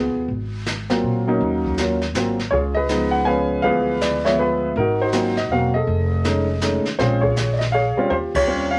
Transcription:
Already playing: upright bass C#2, upright piano B3 F4 G#4
0.14 upright bass D#2
0.28 upright bass G#1, brush sweep, kick
0.66 snare, hi-hat pedal
0.90 upright piano F#3 A#3 C4 F4, snare
1.03 upright bass A#2
1.27 upright piano F#3 A#3 C#4 D#4
1.40 upright bass D#2, brush sweep, kick
1.65 kick
1.78 upright piano F#3 A#3 C#4 F4, snare, hi-hat pedal
2.02 snare
2.14 upright bass G#1, upright piano F#3 A#3 C4 F4, snare, hi-hat pedal
2.39 snare
2.51 upright bass C#2, upright piano F4 G#4 C#5, brush sweep, kick
2.75 upright piano G#4 B4 D#5
2.89 upright piano F3 G#3 B3 D#4, snare, hi-hat pedal
3.11 upright piano F#5
3.25 upright piano F3 G#3 B3 C#4 B4 F5 G#5
3.62 upright bass D2, upright piano E3 F3 G#3 B3 G#4 B4 F5, brush sweep, kick
4.01 upright piano D5, snare, hi-hat pedal
4.25 upright piano F3 G#3 B3 C#5 E5, snare
4.39 upright piano F4 G#4 B4
4.76 upright bass G#1, upright piano D#4 F#4 A#4, brush sweep, kick
5.01 upright piano D#4 F#4 C5
5.12 upright piano F#3 A#3 C4 F4, snare, hi-hat pedal
5.37 upright piano D#5, snare
5.49 upright bass E1, upright piano F#3 A#3 C4 F#4 F5
5.74 upright piano G#4 A4 D#5
5.87 upright bass F1, brush sweep, kick
6.24 upright piano G#3 A3 C#4 D#4, snare, hi-hat pedal
6.61 upright piano G#3 A3 C#4 D#4, snare, hi-hat pedal
6.85 muted upright bass stroke, snare
6.99 upright bass A#1, upright piano G#3 C4 C#4 F4 G#4 C5, brush sweep, kick, snare
7.21 upright piano F4 G#4 C#5, kick
7.36 snare, hi-hat pedal
7.53 upright piano D5
7.59 upright piano D#5, snare
7.72 upright piano G#4 C#5 F5
7.96 upright piano G3 C4 C#4 F4, muted upright bass stroke
8.10 upright bass D#2, upright piano F4 G4 C5, brush sweep, kick
8.35 upright piano F4 G4 C#5, kick, ride
8.47 upright piano G3 C4 C#4 F4
8.71 upright piano F5

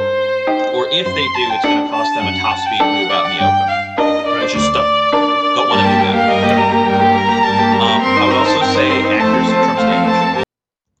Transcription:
Already playing: cello G2, violin C5
0.47 viola D#4, violin G4
1.05 cello F#2, violin C6
1.35 violin A5
1.50 violin G5
1.64 viola D4, violin A4 F#5
1.93 violin A5
2.22 cello F#2, violin F#5
2.51 violin A5
2.66 violin G5
2.80 viola D4, violin A4 F#5
3.10 violin D5
3.25 violin F#5
3.39 cello G2, violin G5
3.69 violin F5
3.97 viola D4, violin A#4 D#5
4.26 violin D5
4.41 violin C5
4.55 cello D2, violin D5
5.13 viola D4, violin A#4
5.70 cello G2, viola G3, violin A#4 A5
5.85 viola A#3, violin G4
5.99 viola G3, violin A#4 G5
6.14 viola A#3, violin G4 F5
6.28 cello G2, viola G3, violin A#4 D#5
6.43 viola A#3, violin G4
6.57 viola G3, violin A#4 A#5
6.72 viola A#3, violin G4
6.85 cello G2, viola G3, violin A#4 G5
7.00 viola A#3, violin G4
7.14 viola G3, violin A#4 A#5
7.29 viola A#3, violin G4
7.43 cello G2, viola G3, violin A#4 A5
7.58 viola A#3, violin G4
7.72 viola G3, violin A#4 A#5
7.86 viola A#3, violin G4
8.01 cello G2, viola C4, violin A#4 C6
8.16 viola D#4, violin C5
8.31 viola C4, violin A#4 A#5
8.45 viola D#4, violin C5 A5
8.59 cello G2, viola C4, violin A#4 G5
8.75 viola D#4, violin C5
8.90 viola C4, violin A#4 C6
9.04 viola D#4, violin C5
9.19 cello F2, viola A3, violin C5 A5
9.33 viola C4, violin A4
9.47 viola A3, violin C5 A5
9.62 viola C4, violin A4
9.77 cello F2, viola A3, violin C5 F5
9.91 viola C4, violin A4
10.06 viola A3, violin C5 A5
10.21 viola C4, violin A4
10.35 cello G2, viola G4, violin A#4 A5

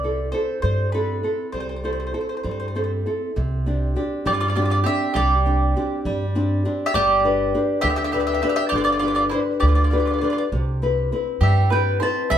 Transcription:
Already playing: upright bass C2, nylon-string guitar C3, mandolin D5
0.03 nylon-string guitar C4 E4 A4
0.32 nylon-string guitar C4 E4 A4, mandolin C5
0.62 upright bass G2, nylon-string guitar G3, mandolin C5
0.92 nylon-string guitar C4 E4 A4, mandolin B4
1.23 nylon-string guitar C4 E4 A4
1.52 upright bass C2, nylon-string guitar G3, mandolin C5
1.60 mandolin C5
1.69 mandolin C5
1.76 mandolin C5
1.84 nylon-string guitar C4 E4 A4, mandolin C5
1.93 mandolin C5
2.00 mandolin C5
2.07 mandolin C5
2.13 nylon-string guitar C4 E4 A4, mandolin C5
2.21 mandolin C5
2.29 mandolin C5
2.37 mandolin C5
2.43 upright bass G2, nylon-string guitar G3, mandolin C5
2.51 mandolin C5
2.60 mandolin C5
2.68 mandolin C5
2.75 nylon-string guitar C4 E4 A4, mandolin C5
2.84 mandolin C5
3.06 nylon-string guitar C4 E4 A4
3.36 upright bass C2, nylon-string guitar C3
3.66 nylon-string guitar C4 D4 G4
3.95 nylon-string guitar C4 D4 G4
4.25 upright bass G2, nylon-string guitar G3, mandolin G4 D5
4.33 mandolin F4 D5
4.40 mandolin F4 D5
4.48 mandolin F4 D5
4.55 nylon-string guitar C4 D4 G4, mandolin F4 D5
4.62 mandolin F4 D5
4.70 mandolin F4 D5
4.84 nylon-string guitar C4 D4 G4, mandolin G4 E5
5.14 upright bass C2, nylon-string guitar G3, mandolin G4 D5
5.45 nylon-string guitar C4 D4 G4
5.76 nylon-string guitar C4 D4 G4
6.05 upright bass G2, nylon-string guitar G3
6.35 nylon-string guitar C4 D4 G4
6.65 nylon-string guitar C4 D4 G4
6.86 mandolin G4 E5
6.94 upright bass G1, nylon-string guitar G3, mandolin G4 D5
7.24 nylon-string guitar D4 G4 B4
7.54 nylon-string guitar D4 G4 B4
7.81 upright bass D2, nylon-string guitar D3, mandolin G4 E5
7.89 mandolin G4 E5
7.96 mandolin G4 E5
8.04 mandolin G4 E5
8.12 nylon-string guitar D4 G4 B4, mandolin G4 E5
8.20 mandolin G4 E5
8.27 mandolin G4 E5
8.33 mandolin G4 E5
8.42 nylon-string guitar D4 G4 B4, mandolin G4 E5
8.49 mandolin G4 E5
8.56 mandolin G4 E5
8.69 upright bass G1, mandolin G4 D5
8.73 nylon-string guitar D3, mandolin F4
8.78 mandolin D5
8.84 mandolin F4 D5
8.92 mandolin F4 D5
8.99 nylon-string guitar D4 G4 B4, mandolin F4 D5
9.07 mandolin F4 D5
9.15 mandolin F4 D5
9.29 nylon-string guitar D4 G4, mandolin E4 C5
9.34 nylon-string guitar B4
9.60 upright bass D2, nylon-string guitar D3, mandolin G4 D5
9.68 mandolin F4
9.75 mandolin F4 D5
9.84 mandolin F4 D5
9.90 nylon-string guitar D4 G4 B4, mandolin F4 D5
9.98 mandolin F4 D5
10.05 mandolin F4 D5
10.11 mandolin F4 D5
10.18 nylon-string guitar D4 G4, mandolin F4 D5
10.23 mandolin F4, nylon-string guitar B4
10.30 mandolin F4 D5
10.38 mandolin D5
10.52 upright bass C2, nylon-string guitar C3
10.82 nylon-string guitar C4 E4 B4
11.12 nylon-string guitar C4 E4 B4
11.41 upright bass G2, nylon-string guitar G3, mandolin G4 E5
11.70 nylon-string guitar C4 E4 B4, mandolin B4 G5
12.00 nylon-string guitar C4 E4 B4, mandolin C5 A5
12.30 upright bass C2, nylon-string guitar G3, mandolin E5 B5

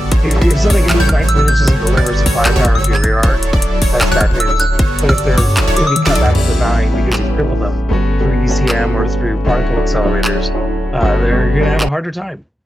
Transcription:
0.12 808-style bass A1, supersaw synth G3 B3 E4 A4 C#5, synth pluck C#5, kick, closed hi-hat
0.31 closed hi-hat
0.41 808-style bass A1, supersaw synth G3 B3 E4 A4 E5, synth pluck E5, kick
0.51 closed hi-hat
0.70 808-style bass A1, supersaw synth G3 B3 E4 A4 C#5, synth pluck C#5, kick, open hi-hat
0.90 808-style bass A1, supersaw synth G3 B3 E4 A4 C#5, synth pluck C#5, clap, closed hi-hat, high woodblock
1.00 808-style bass A1, supersaw synth G3 B3 E4 A4 C#5, synth pluck C#5, synth bell G6
1.09 kick, closed hi-hat, high woodblock
1.19 808-style bass A1, supersaw synth G3 B3 E4 A4 C#5, synth pluck C#5
1.28 synth bell E6, closed hi-hat
1.39 synth bell E6
1.48 synth bell G6, closed hi-hat
1.68 808-style bass G1, supersaw synth G3 B3 F#4 A4 C#5, synth pluck C#5, kick, closed hi-hat
1.87 closed hi-hat
1.97 808-style bass G1, supersaw synth G3 B3 F#4, synth pluck D5, synth bell A6, kick, high woodblock
2.07 closed hi-hat
2.26 808-style bass G1, supersaw synth G3 B3 F#4 A4 C#5, synth pluck C#5, kick, open hi-hat
2.45 808-style bass G1, supersaw synth G3 B3 F#4 A4 C#5, synth pluck C#5, synth bell G6, clap, closed hi-hat
2.56 808-style bass G1, supersaw synth G3 B3 F#4 A4 C#5, synth pluck C#5
2.65 kick, closed hi-hat
2.75 808-style bass G1, supersaw synth G3 B3 F#4 A4 C#5, synth pluck C#5, synth bell E6
2.84 closed hi-hat
2.95 synth bell A6, clap
3.04 kick, closed hi-hat
3.23 supersaw synth F#3 D4 E4 A4 C#5, synth pluck C#5, kick, closed hi-hat
3.43 closed hi-hat
3.53 808-style bass D1, supersaw synth F#3 D4 E4 A4 D5, synth pluck D5, kick
3.62 closed hi-hat
3.82 808-style bass D1, supersaw synth F#3 D4 E4 A4 C#5, synth pluck C#5, kick, open hi-hat
4.01 808-style bass D1, supersaw synth F#3 D4 E4 A4 C#5, synth pluck C#5, clap, closed hi-hat, high woodblock
4.11 808-style bass D1, supersaw synth F#3 D4 E4 A4 C#5, synth pluck C#5, synth bell F#6
4.21 kick, closed hi-hat, high woodblock
4.31 808-style bass D1, supersaw synth F#3 D4 E4 A4 C#5, synth pluck C#5
4.40 synth bell E6, closed hi-hat
4.50 synth bell E6
4.60 synth bell F#6, closed hi-hat
4.79 808-style bass G1, supersaw synth G3 B3 F#4 A4 C#5, synth pluck C#5, kick, closed hi-hat
4.99 closed hi-hat
5.09 808-style bass G1, supersaw synth G3 F#4 A4 D5, synth pluck D5, synth bell E6, kick, high woodblock
5.18 closed hi-hat
5.38 808-style bass G2, supersaw synth G3 B3 F#4 A4 C#5, synth pluck C#5, synth bell D6, kick, open hi-hat
5.57 808-style bass D1, supersaw synth F#3 D4 E4 A4 C#5, synth pluck C#5, clap, closed hi-hat
5.67 808-style bass D1, supersaw synth F#3 D4 E4 A4 C#5, synth pluck C#5
5.77 synth bell D6, closed hi-hat
5.87 synth bell E6
5.96 closed hi-hat, high tom
6.06 808-style bass D1, supersaw synth F#3 D4 E4 A4 D5, synth pluck D5, snare, clap
6.15 808-style bass D2, supersaw synth F#3 D4 E4 A4 D5, synth pluck D5, closed hi-hat
6.26 mid tom
6.33 808-style bass A1, supersaw synth G3 B3 E4 A4 C#5, grand piano B3 C#4 E4, crash, sub drop
6.37 grand piano G4
6.65 supersaw synth G3 B3 E4 A4 E5
6.91 supersaw synth G3 B3 E4 A4 C#5, grand piano B3 C#4 E4
6.95 grand piano G4
7.13 supersaw synth G3 B3 E4 A4 C#5, clap
7.23 supersaw synth G3 B3 E4 A4 C#5
7.43 supersaw synth G3 B3 E4 A4 C#5
7.89 808-style bass G1, supersaw synth G3 B3 F#4 A4 C#5, grand piano A3 B3 C#4
7.93 grand piano F#4
8.21 supersaw synth G3 B3 F#4 A4 D5
8.47 supersaw synth G3 B3 F#4 A4 C#5, grand piano A3 B3 C#4
8.51 grand piano F#4
8.69 supersaw synth G3 B3 F#4 A4 C#5, clap
8.79 supersaw synth G3 B3 F#4 A4 C#5
8.99 supersaw synth G3 B3 F#4 A4 C#5
9.45 808-style bass D1, supersaw synth F#3 D4 E4 A4 C#5, grand piano A3 C#4 E4 F#4
9.77 supersaw synth F#3 D4 E4 A4 D5
10.03 supersaw synth F#3 D4 E4 A4 C#5, grand piano A3 E4 F#4 C#5
10.25 supersaw synth F#3 D4 E4 A4 C#5, clap
10.35 supersaw synth F#3 D4 E4 A4 C#5
10.54 supersaw synth F#3 D4 E4 A4 C#5
11.00 808-style bass G1, supersaw synth G3 B3 F#4 A4 C#5, grand piano A3 B3 C#4
11.04 grand piano F#4
11.32 supersaw synth G3 B3 F#4 A4 D5
11.59 supersaw synth G3 B3 F#4 A4 C#5, grand piano A3 B3 C#4
11.63 grand piano F#4
11.80 supersaw synth G3 B3 F#4 A4 C#5, clap

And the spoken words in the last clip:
if, if something can move 19 inches and deliver some firepower into your rear arc, that's bad news. But if they're going to be cut back to the nine because you've crippled them through ECM or through particle accelerators, uh, they're going to have a harder time.